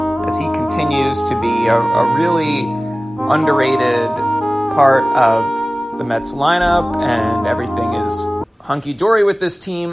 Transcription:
0.00 0.11 F2 medium
0.00 0.11 G#3 soft
0.00 0.11 C4 medium
0.00 0.11 D#4 medium
0.00 0.20 D#4 medium
0.00 0.11 G4 medium
0.18 0.61 F2 medium
0.18 0.61 G#3 soft
0.18 0.61 C4 soft
0.18 0.61 D#4 medium
0.18 0.43 F4 medium
0.18 0.62 G#4 medium
0.42 0.70 D#4 medium
0.68 1.43 F2 medium
0.68 1.43 G#3 soft
0.68 1.43 C4 soft
0.68 1.44 D#4 soft
0.68 0.92 F4 medium
0.68 1.44 G#4 medium
0.93 1.15 G#4 medium
1.16 1.44 G#4 medium
1.42 1.86 A#2 medium
1.42 1.86 G#3 medium
1.42 1.86 C4 medium
1.42 1.86 D#4 medium
1.42 1.86 F4 medium
1.42 2.92 A#4 loud
1.93 2.35 A#2 medium
1.93 2.36 G#3 medium
1.93 2.36 C4 soft
1.93 2.36 D#4 soft
1.93 2.36 G4 medium
2.43 3.18 A#2 medium
2.43 3.18 G#3 medium
2.43 3.18 C4 medium
2.43 3.18 D#4 medium
2.43 3.19 F4 medium
2.68 2.91 D#5 medium
2.93 3.16 G#5 medium
3.18 3.60 G#2 medium
3.18 3.60 A#3 medium
3.18 3.41 C4 medium
3.18 3.60 C4 medium
3.18 3.60 D#4 medium
3.18 3.61 G4 medium
3.43 3.68 D#4 medium
3.66 4.09 G#2 medium
3.66 4.10 A#3 medium
3.66 4.10 C4 medium
3.66 4.10 D#4 medium
3.66 3.91 F4 medium
3.66 4.10 G4 medium
3.92 4.18 D#4 medium
4.17 4.92 G#2 medium
4.17 4.90 A#3 medium
4.17 4.92 C4 medium
4.17 4.93 D#4 medium
4.17 4.40 A#4 medium
4.17 4.93 A#4 medium
4.41 4.70 G#4 medium
4.68 4.93 G4 medium
4.91 5.34 A#3 medium
4.91 5.34 D4 medium
4.91 5.34 F4 medium
4.91 5.34 G4 medium
4.91 6.41 A#4 medium
5.41 5.83 A#3 medium
5.41 5.83 D4 soft
5.41 5.84 F4 soft
5.41 5.84 G4 medium
5.92 6.66 A#3 medium
5.92 6.67 D4 medium
5.92 6.67 F4 medium
5.92 6.66 G4 medium
6.65 7.08 F2 medium
6.65 7.08 G#3 medium
6.65 6.92 C4 medium
6.65 7.08 C4 medium
6.65 7.09 D#4 medium
6.65 7.09 G4 medium
6.91 7.17 D#4 medium
7.16 7.58 F2 medium
7.16 7.58 G#3 soft
7.16 7.59 C4 soft
7.16 7.59 D#4 medium
7.16 7.44 F4 medium
7.16 7.59 G#4 medium
7.42 7.61 D#4 medium
7.59 7.70 G4 medium
7.66 8.40 F2 medium
7.66 8.39 G#3 soft
7.66 8.39 C4 soft
7.66 8.40 D#4 soft
7.66 7.94 F4 medium
7.66 8.41 G4 medium
7.93 8.17 G#4 medium
8.17 8.44 G#4 medium
8.40 8.44 A#2 medium
8.40 8.44 G#3 medium
8.40 8.44 C4 medium

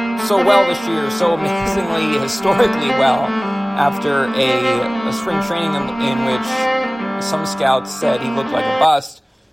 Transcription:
0.00 3.94 G2 medium
0.00 3.93 D3 medium
0.00 0.15 A#3 medium
0.18 0.26 A3 medium
0.36 0.43 C4 medium
0.42 0.49 A#3 medium
0.47 0.71 C4 medium
0.69 0.78 A#3 medium
0.79 0.88 A#3 medium
0.87 1.22 A3 medium
1.20 1.37 G3 medium
1.37 1.73 G3 medium
1.72 1.88 A#3 medium
1.89 2.24 A3 medium
2.23 2.40 A#3 medium
2.40 2.58 G3 medium
2.56 2.76 A3 medium
2.74 2.90 A#3 medium
2.89 3.06 C4 medium
3.07 3.14 A#3 medium
3.25 3.43 A3 medium
3.42 3.95 G3 medium
3.93 8.01 G2 medium
3.93 8.01 D3 medium
3.93 4.29 A#3 medium
4.28 4.43 A3 medium
4.44 4.60 C4 medium
4.63 4.77 C4 medium
4.78 4.97 A#3 medium
4.95 5.29 A3 medium
5.30 5.46 G3 medium
5.47 5.82 G3 medium
5.81 5.98 A#3 medium
5.98 6.14 A#3 medium
6.15 6.33 A#3 medium
6.31 6.48 A3 medium
6.49 6.85 C4 medium
6.84 7.01 A#3 medium
7.00 7.84 G3 medium
8.01 8.85 G2 medium
8.01 8.85 D3 medium
8.01 8.10 A#3 medium
8.08 8.16 A3 medium
8.14 8.37 A#3 medium
8.36 8.47 A3 medium
8.46 8.53 D4 medium
8.51 8.85 C4 medium

